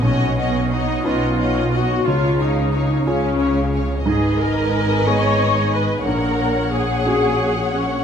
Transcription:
X:1
M:6/8
L:1/8
Q:3/8=60
K:F#
V:1 name="Violin section"
f f f f f f | e e e e e e | g6 | f6 |]
V:2 name="Violin section"
[cd] [cd] [cd] [cd] [cd] [cd] | c c c c c c | [Bd]6 | [cf]6 |]
V:3 name="Viola section"
C2 D E2 F | E D2 C2 z | G A2 c2 B | A2 G3 C |]
V:4 name="Grand piano"
B,,,3 [CDB]3 | C,,3 [CEG]3 | G,,3 [B,DG]3 | A,,,3 [CFG]3 |]
V:5 name="Cello section" clef=bass
B,,3 B,,3 | C,3 C,3 | G,,6 | A,,6 |]
V:6 name="Double bass section" clef=bass
B,,,3 B,,,3 | C,,3 C,,3 | G,,,6 | A,,,6 |]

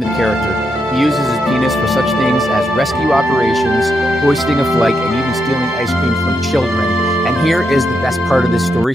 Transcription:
X:1
M:4/4
L:1/8
Q:1/4=82
K:F
V:1 name="Violin section"
a8 | c'8- | c'8 |]
V:2 name="Oboe"
f2 e2 d4 | a2 g2 e2 A2 | f z d2 c4 |]
V:3 name="Violin section"
A8 | G8 | F8 |]
V:4 name="Grand piano"
D,, A,, A d D,, A,, A d | E,, E, G c E,, E, G c | F,, C, F A F,, C, F A |]
V:5 name="Viola section" clef=bass
F,8 | G,8 | A,8 |]
V:6 name="Cello section" clef=bass
D,,8 | E,,8 | F,,8 |]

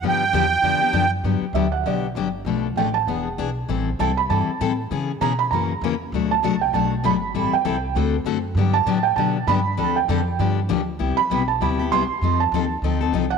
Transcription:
X:1
M:4/4
L:1/8
Q:"Swing" 1/4=197
K:Gmix
V:1 name="Felt piano"
z8 | [K:G] z2 e f d2 z2 | z2 g a f2 z2 | z2 a b a2 z2 |
z2 _b =b ^a2 z2 | z a2 g a2 b2- | b g3 z4 | z a2 g a2 b2- |
b g3 z4 | [K:Flyd] z b2 a b2 c'2- | c' a3 z3 ^f |]
V:2 name="Accordion"
g6- g z | [K:G] z8 | z8 | z8 |
z8 | z8 | z8 | z8 |
z8 | [K:Flyd] z8 | z8 |]
V:3 name="Steel-string acoustic guitar"
[D,F,B,DG] z [D,F,B,DG] z [D,F,B,DG] [B,DG] [D,F,B,DG] z | [K:G] [D,F,B,DG] z [D,F,B,DG] z [D,F,B,DG] z [D,F,B,DG] z | [B,,=F,A,DA] z [B,,F,A,DA] z [E,B,D^G] z [E,B,DG] z | [E,G,CEA] z [E,G,CEA] z [E,G,CEA] z [E,G,CEA] z |
[^C,E,B,^C^G] z [C,E,B,CG] z [C,E,^A,CF] z [C,E,A,CF] z | [B,,F,A,DF] z [B,,F,A,DF] z [B,,F,A,DF] z [B,,F,A,DF] z | [E,G,CEA] z [E,G,CEA] z [D,A,CFA] z [D,A,CFA] z | [D,F,B,DG] z [D,F,B,DG] z [D,F,B,DG] z [D,F,B,DG] z |
[D,=F,CDA] z [D,F,CDA] z [D,F,B,DG] z [D,F,B,DG] z | [K:Flyd] [C,G,B,EG] z [C,G,B,EG] z [C,G,B,EG] [B,EG] [C,G,B,EG] z | [F,C_EA] z [F,CEA] z [F,CEA] [CEA] [F,CEA] z |]
V:4 name="Upright bass" clef=bass
G,,2 E,,2 F,, z ^F,,2 | [K:G] G,, z D,,2 B,,,2 G,,,2 | B,,,2 A,,,2 E,,,2 B,,,2 | A,,,2 C,,2 G,, z A,,2 |
^C,2 B,,2 F,,2 E,,2 | D,,2 C,,2 B,,,2 G,,,2 | A,,, z C,,2 D,,2 F,,2 | G,,2 A,,2 B,,2 G,,2 |
D,,2 =F,,2 G,,2 D,,2 | [K:Flyd] C,, z B,,,2 D,,2 C,, z | F,,2 _E,,2 D,,2 C,,2 |]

